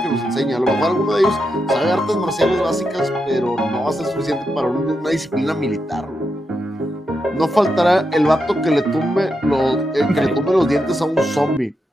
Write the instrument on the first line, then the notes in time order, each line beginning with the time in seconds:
honky-tonk piano
Already playing: G#5
0.10 A#2
0.25 G5
0.38 D#3 A#3 C#4
0.66 G#2 C4 C5 D#5 G#5
0.82 C6
0.95 D#3 G#3 C4
1.11 C#6
1.24 D#2 D#5 G#5 C6
1.40 A#5
1.54 D#3 G#3 C4
1.69 C5 D#5 G#5
1.83 G#2 C4
1.99 C6
2.12 F#3 G#3 D#4
2.28 G#5
2.41 D#2 F#4 G#4 C5
2.58 C#5
2.70 F#3 G#3 D#4
2.86 D#5
2.98 C#3 F4 G#4 C#5 F5
3.15 G#5
3.29 F3 G#3 C#4
3.46 A#5
3.58 G#2 C#5 F5 G#5
3.73 G5
3.86 F3 G#3 C#4
4.03 G#4 C#5 E5
4.16 C#3 E4
4.32 G#5
4.46 E3 G#3 C#4
4.61 G4 A#4 C#5
4.75 D#3 G4
4.89 A#4
5.04 D#3 G3 C#4
5.32 G#2 C4 D#4 G#4
5.63 D#3 G#3 C4
5.91 D#2
6.20 D#3 G#3 C4
6.49 G#2 C4
6.79 D#3 G#3 C4
7.08 D#2 A#4
7.24 C5
7.37 D#3 G#3 C4
7.53 C#5
7.65 G#2 C4 D#5
7.82 G5
7.96 D#3 C4 D#4
8.13 G#5
8.25 D#2 G5
8.40 F5
8.55 D#3 C4 D#4
8.71 D#5
8.85 A#2
9.01 G5
9.15 D#3 C#4 D#4
9.31 F5
9.42 D#2
9.59 D#5
9.72 D#3 C#4 D#4
10.00 G#2 C4 F5
10.17 D#5
10.31 D#3 C4 D#4
10.47 C#5
10.60 D#2
10.76 D#5
10.89 D#3 C4 D#4
11.17 G#2 C4 C5
11.48 D#3 C4 D#4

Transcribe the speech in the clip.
que nos enseñe. A lo mejor alguno de ellos sabe artes marciales básicas, pero no va a ser suficiente para un- una disciplina militar, güey. No faltará el vato que le tumbe, lo- eh, que le tumbe los dientes a un zombie.